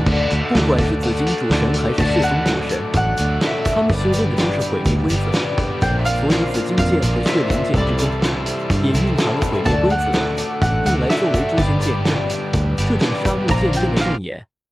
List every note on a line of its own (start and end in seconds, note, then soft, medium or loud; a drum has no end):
0.05 0.25 D2 medium
0.05 0.29 D3 medium
0.05 1.26 D3 medium
0.05 0.30 A3 medium
0.05 0.30 D4 medium
0.05 0.30 F#4 medium
0.05 1.96 A4 medium
0.05 0.28 A4 medium
0.05 1.96 F#5 medium
0.05 1.96 D6 medium
0.05 kick loud
0.05 crash loud
0.29 0.40 D2 medium
0.29 0.77 A3 medium
0.29 0.52 D4 medium
0.29 0.53 F#4 medium
0.29 0.54 A4 medium
0.29 closed hi-hat medium
0.53 1.30 D2 loud
0.53 0.77 A3 medium
0.53 0.78 D4 medium
0.53 1.26 D4 medium
0.53 0.78 F#4 medium
0.53 0.76 A4 medium
0.53 snare loud
0.53 closed hi-hat medium
0.77 1.73 A3 medium
0.77 1.49 D4 soft
0.77 1.50 F#4 medium
0.77 1.50 A4 medium
0.77 kick medium
0.77 closed hi-hat medium
1.03 1.98 F#4 medium
1.03 closed hi-hat loud
1.27 1.99 D4 medium
1.27 closed hi-hat medium
1.49 1.88 D2 medium
1.49 1.96 D3 medium
1.49 1.73 A3 medium
1.49 1.74 D4 medium
1.49 1.74 F#4 medium
1.49 1.72 A4 medium
1.49 snare loud
1.49 closed hi-hat loud
1.73 1.98 A3 medium
1.73 1.97 D4 soft
1.73 1.98 F#4 soft
1.73 1.98 A4 medium
1.73 closed hi-hat medium
1.97 2.74 D2 medium
1.97 3.17 D3 medium
1.97 2.22 D3 medium
1.97 3.17 F#3 medium
1.97 2.22 A3 medium
1.97 3.17 A3 medium
1.97 2.22 D4 medium
1.97 3.19 D4 medium
1.97 2.22 F#4 medium
1.97 3.16 F#4 medium
1.97 3.89 A4 medium
1.97 2.20 A4 medium
1.97 3.89 F#5 medium
1.97 2.23 A5 loud
1.97 5.79 D6 medium
1.97 kick loud
1.97 crash loud
1.97 shaker medium
2.21 2.44 D4 soft
2.21 2.46 F#4 soft
2.21 2.46 A4 medium
2.21 2.95 F#5 loud
2.21 closed hi-hat medium
2.21 shaker loud
2.44 2.69 A3 medium
2.44 2.70 D4 medium
2.44 2.69 F#4 medium
2.44 2.68 A4 medium
2.44 snare medium
2.44 closed hi-hat medium
2.44 shaker medium
2.69 3.41 D4 soft
2.69 3.41 F#4 soft
2.69 3.42 A4 medium
2.69 closed hi-hat medium
2.69 shaker medium
2.93 3.13 A1 medium
2.93 3.40 F#5 loud
2.93 kick medium
2.93 closed hi-hat medium
2.93 shaker medium
3.17 3.38 D2 medium
3.17 3.41 D3 medium
3.17 3.42 F#3 medium
3.17 3.42 A3 medium
3.17 3.44 D4 medium
3.17 3.41 F#4 medium
3.17 closed hi-hat medium
3.17 shaker loud
3.40 3.89 D3 medium
3.40 3.89 F#3 medium
3.40 3.65 A3 medium
3.40 3.66 D4 medium
3.40 3.66 F#4 medium
3.40 3.65 A4 medium
3.40 snare loud
3.40 closed hi-hat medium
3.40 shaker medium
3.44 3.90 A3 medium
3.44 3.93 D4 medium
3.44 3.90 F#4 medium
3.44 3.89 E5 medium
3.65 3.90 D4 soft
3.65 3.91 F#4 soft
3.65 3.90 A4 soft
3.65 kick medium
3.65 closed hi-hat medium
3.65 shaker medium
3.89 4.66 G1 medium
3.89 5.09 G2 medium
3.89 5.09 D3 medium
3.89 4.15 G3 medium
3.89 5.10 G3 medium
3.89 5.10 B3 medium
3.89 4.15 D4 medium
3.89 4.15 G4 medium
3.89 5.82 B4 medium
3.89 4.13 B4 medium
3.89 4.16 D5 medium
3.89 5.82 G5 medium
3.89 kick loud
3.89 closed hi-hat medium
3.89 shaker medium
3.93 5.10 D4 medium
3.93 5.09 G4 medium
4.13 4.37 D4 soft
4.13 4.38 G4 soft
4.13 4.38 B4 medium
4.13 closed hi-hat medium
4.13 shaker loud
4.18 5.57 D5 medium
4.37 4.62 G3 medium
4.37 4.62 D4 medium
4.37 4.62 G4 medium
4.37 4.61 B4 medium
4.37 snare medium
4.37 closed hi-hat medium
4.37 shaker medium
4.61 5.35 G4 soft
4.61 5.34 B4 medium
4.61 closed hi-hat medium
4.61 shaker medium
4.65 5.34 D4 soft
4.85 5.05 D2 medium
4.85 kick medium
4.85 closed hi-hat loud
4.85 shaker medium
5.09 5.29 G1 medium
5.09 5.34 G3 medium
5.09 5.34 B3 medium
5.09 5.33 D4 medium
5.09 5.33 G4 medium
5.09 closed hi-hat medium
5.09 shaker medium
5.13 5.32 G2 medium
5.13 5.34 D3 medium
5.33 5.81 G2 medium
5.33 5.81 D3 medium
5.33 5.58 G3 medium
5.33 5.82 G3 medium
5.33 5.82 B3 medium
5.33 5.59 D4 medium
5.33 5.82 D4 medium
5.33 5.59 G4 medium
5.33 5.82 G4 medium
5.33 5.58 B4 medium
5.33 snare loud
5.33 closed hi-hat loud
5.33 shaker medium
5.58 5.84 G4 medium
5.58 5.83 B4 medium
5.58 kick medium
5.58 closed hi-hat medium
5.62 5.83 D4 soft
5.81 6.58 A#1 medium
5.81 7.01 A#2 medium
5.81 6.07 A#2 medium
5.81 6.07 D3 medium
5.81 7.02 D3 medium
5.81 6.07 A#3 medium
5.81 7.02 A#3 medium
5.81 6.07 C4 medium
5.81 7.01 D4 loud
5.81 6.07 F4 medium
5.81 7.74 A#4 medium
5.81 6.06 C5 medium
5.81 7.74 D5 medium
5.81 5.99 G5 loud
5.81 9.63 C6 medium
5.81 kick loud
5.81 closed hi-hat medium
5.81 shaker medium
5.86 7.00 F4 medium
5.99 6.05 E5 medium
6.05 6.31 C4 soft
6.05 6.31 F4 soft
6.05 6.31 C5 medium
6.05 6.78 F5 loud
6.05 closed hi-hat medium
6.05 shaker loud
6.10 6.29 A#3 soft
6.30 6.55 A#3 medium
6.30 6.55 C4 medium
6.30 6.54 F4 medium
6.30 snare medium
6.30 closed hi-hat medium
6.30 shaker medium
6.34 6.53 C5 medium
6.54 7.25 A#3 soft
6.54 7.26 C4 soft
6.54 7.27 F4 soft
6.54 7.27 C5 medium
6.54 closed hi-hat medium
6.54 shaker loud
6.77 6.97 F2 medium
6.77 7.27 F5 loud
6.77 kick medium
6.77 closed hi-hat loud
6.77 shaker medium
7.02 7.22 A#1 medium
7.02 7.25 A#2 medium
7.02 7.26 D3 medium
7.02 7.26 A#3 medium
7.02 7.25 D4 medium
7.02 7.25 F4 medium
7.02 closed hi-hat medium
7.02 shaker medium
7.26 7.73 A#2 medium
7.26 7.74 D3 medium
7.26 7.50 A#3 medium
7.26 7.74 A#3 medium
7.26 7.51 C4 medium
7.26 7.75 D4 medium
7.26 7.51 F4 medium
7.26 7.49 C5 medium
7.26 7.72 E5 medium
7.26 snare loud
7.26 closed hi-hat medium
7.26 shaker medium
7.30 7.75 F4 medium
7.50 7.75 A#3 soft
7.50 7.75 C4 soft
7.50 7.75 F4 soft
7.50 7.75 C5 soft
7.50 kick medium
7.50 closed hi-hat medium
7.50 shaker loud
7.74 8.50 C2 medium
7.74 8.93 C3 medium
7.74 7.99 C3 medium
7.74 8.93 E3 medium
7.74 7.99 E3 medium
7.74 7.99 G3 medium
7.74 8.94 G3 loud
7.74 7.99 C4 medium
7.74 8.93 C4 loud
7.74 7.98 E4 medium
7.74 8.93 E4 loud
7.74 7.97 A4 medium
7.74 11.56 A4 medium
7.74 7.98 D5 medium
7.74 9.66 E5 soft
7.74 kick loud
7.74 closed hi-hat medium
7.74 shaker medium
7.98 8.19 G3 soft
7.98 8.21 C4 medium
7.98 8.21 E4 medium
7.98 8.22 A4 medium
7.98 9.39 D5 medium
7.98 closed hi-hat medium
7.98 shaker loud
8.11 shaker soft
8.20 8.46 G3 medium
8.20 8.46 C4 medium
8.20 8.45 E4 medium
8.20 8.44 A4 medium
8.20 snare medium
8.20 closed hi-hat medium
8.20 shaker medium
8.45 9.16 G3 soft
8.45 9.17 C4 soft
8.45 9.18 E4 medium
8.45 9.18 A4 medium
8.45 closed hi-hat medium
8.45 shaker loud
8.59 shaker soft
8.70 8.89 G2 medium
8.70 kick medium
8.70 closed hi-hat loud
8.70 shaker medium
8.94 9.13 C2 medium
8.94 9.16 C3 medium
8.94 9.17 E3 medium
8.94 9.18 G3 medium
8.94 9.17 C4 medium
8.94 9.17 E4 medium
8.94 closed hi-hat medium
8.94 shaker loud
9.06 shaker soft
9.17 9.65 C3 medium
9.17 9.65 E3 medium
9.17 9.42 G3 medium
9.17 9.66 G3 medium
9.17 9.41 C4 medium
9.17 9.66 C4 medium
9.17 9.40 E4 medium
9.17 9.66 E4 medium
9.17 9.39 A4 medium
9.17 snare loud
9.17 closed hi-hat loud
9.17 shaker medium
9.40 9.64 G3 soft
9.40 9.65 C4 soft
9.40 9.65 E4 medium
9.40 9.65 A4 medium
9.40 kick medium
9.40 closed hi-hat medium
9.40 shaker loud
9.54 shaker soft
9.63 10.42 D2 medium
9.63 9.89 D3 medium
9.63 10.85 D3 medium
9.63 9.90 A3 medium
9.63 10.85 A3 medium
9.63 9.90 D4 medium
9.63 9.90 F#4 medium
9.63 9.88 A4 medium
9.63 9.88 A5 loud
9.63 kick loud
9.63 closed hi-hat medium
9.63 shaker medium
9.68 10.87 D4 medium
9.68 10.85 F#4 medium
9.68 11.58 F#5 medium
9.68 14.19 D6 medium
9.90 10.13 D4 soft
9.90 10.14 F#4 soft
9.90 10.61 F#5 medium
9.90 closed hi-hat medium
9.90 shaker loud
10.13 10.38 A3 medium
10.13 10.38 D4 medium
10.13 10.36 F#4 medium
10.13 10.35 A4 medium
10.13 snare loud
10.13 closed hi-hat medium
10.13 shaker medium
10.36 11.09 D4 soft
10.36 11.10 F#4 soft
10.36 11.09 A4 medium
10.36 closed hi-hat medium
10.36 shaker medium
10.62 10.81 A1 medium
10.62 10.85 F#5 loud
10.62 kick medium
10.62 closed hi-hat loud
10.62 shaker medium
10.86 11.05 D2 medium
10.86 11.10 D3 medium
10.86 11.10 A3 medium
10.86 11.13 D4 medium
10.86 11.09 F#4 medium
10.86 10.92 F#5 medium
10.86 closed hi-hat medium
10.86 shaker medium
11.09 11.57 D3 medium
11.09 11.34 A3 medium
11.09 11.58 A3 medium
11.09 11.34 D4 medium
11.09 11.33 F#4 medium
11.09 11.31 A4 medium
11.09 11.60 E5 medium
11.09 snare loud
11.09 closed hi-hat medium
11.09 shaker medium
11.13 11.61 D4 medium
11.13 11.59 F#4 medium
11.32 11.56 D4 soft
11.32 11.58 F#4 soft
11.32 11.57 A4 medium
11.32 kick medium
11.32 closed hi-hat medium
11.32 shaker medium
11.56 12.34 G1 medium
11.56 12.77 G2 medium
11.56 12.77 D3 medium
11.56 11.81 G3 medium
11.56 12.78 G3 medium
11.56 11.82 D4 medium
11.56 11.81 G4 medium
11.56 11.79 B4 medium
11.56 13.48 B4 medium
11.56 11.79 D5 medium
11.56 13.48 G5 medium
11.56 kick loud
11.56 closed hi-hat medium
11.56 shaker medium
11.61 12.78 B3 medium
11.61 12.78 D4 loud
11.61 12.77 G4 loud
11.81 12.04 D4 soft
11.81 12.05 G4 medium
11.81 12.06 B4 medium
11.81 13.21 D5 medium
11.81 closed hi-hat medium
11.81 shaker loud
12.04 12.29 G3 medium
12.04 12.29 D4 medium
12.04 12.28 G4 medium
12.04 12.26 B4 medium
12.04 snare loud
12.04 closed hi-hat medium
12.04 shaker medium
12.27 13.00 D4 soft
12.27 13.01 G4 soft
12.27 13.01 B4 soft
12.27 closed hi-hat medium
12.27 shaker medium
12.53 12.73 D2 medium
12.53 kick loud
12.53 closed hi-hat medium
12.53 shaker medium
12.78 12.97 G1 medium
12.78 13.02 D3 medium
12.78 13.02 G3 medium
12.78 13.02 B3 medium
12.78 13.01 D4 medium
12.78 13.01 G4 medium
12.78 closed hi-hat medium
12.78 shaker medium
12.82 13.01 G2 medium
13.00 13.49 G2 medium
13.00 13.49 D3 medium
13.00 13.25 G3 medium
13.00 13.50 G3 medium
13.00 13.25 D4 medium
13.00 13.24 G4 medium
13.00 13.22 B4 medium
13.00 snare loud
13.00 closed hi-hat medium
13.00 shaker medium
13.05 13.50 B3 medium
13.05 13.50 D4 medium
13.05 13.50 G4 medium
13.24 13.49 D4 soft
13.24 13.49 G4 medium
13.24 13.49 B4 medium
13.24 kick medium
13.24 closed hi-hat medium
13.24 shaker medium
13.48 14.19 A#1 medium
13.48 13.73 A#2 medium
13.48 14.19 A#2 medium
13.48 13.73 D3 medium
13.48 14.19 D3 medium
13.48 13.73 A#3 medium
13.48 14.19 A#3 medium
13.48 13.72 C4 medium
13.48 13.72 F4 medium
13.48 13.70 C5 medium
13.48 14.19 C5 medium
13.48 13.73 A#5 loud
13.48 14.19 A#5 medium
13.48 kick loud
13.48 closed hi-hat medium
13.48 shaker medium
13.53 14.19 D4 loud
13.53 14.19 F4 loud
13.71 13.95 A#3 soft
13.71 13.96 C4 medium
13.71 13.97 F4 medium
13.71 13.97 C5 soft
13.71 closed hi-hat medium
13.71 shaker medium
13.76 14.00 G5 medium
13.96 14.19 A#3 medium
13.96 14.19 C4 medium
13.96 14.19 F4 medium
13.96 14.19 C5 medium
13.96 snare loud
13.96 closed hi-hat medium
13.96 shaker medium
14.00 14.19 F5 loud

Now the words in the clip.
不管是紫金主神还是血风主神，他们修炼的都是毁灭规则，所以紫金剑和血灵剑之中也蕴含了毁灭规则，用来作为诛仙剑阵。这种杀戮剑阵的阵眼